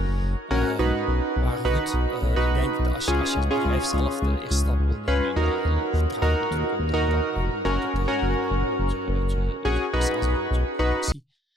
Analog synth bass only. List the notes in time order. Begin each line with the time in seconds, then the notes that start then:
0.08 F#1
0.22 F#1
0.51 A#1
0.79 B1
1.08 B1
1.36 B1
1.65 B1
1.94 B1
2.22 B1
2.36 B1
2.51 B1
2.79 B1
3.08 C#2
3.36 C#2
3.65 C#2
3.93 C#2
4.22 C#2
4.51 C#2
4.65 C#2
4.79 C#2
5.08 C#2
5.36 D#2
5.65 D#2
5.94 D#2
6.22 D#2
6.51 D#2
6.79 D#2
6.94 D#2
7.08 D#2
7.36 F1
7.65 F#1
7.94 F#1
8.22 F#1
8.51 F#1
8.79 F#1
9.08 F#1
9.22 F#1
9.36 F#1
9.65 A#1
9.94 B1
10.22 B1
10.51 B1
10.79 B1
11.08 B1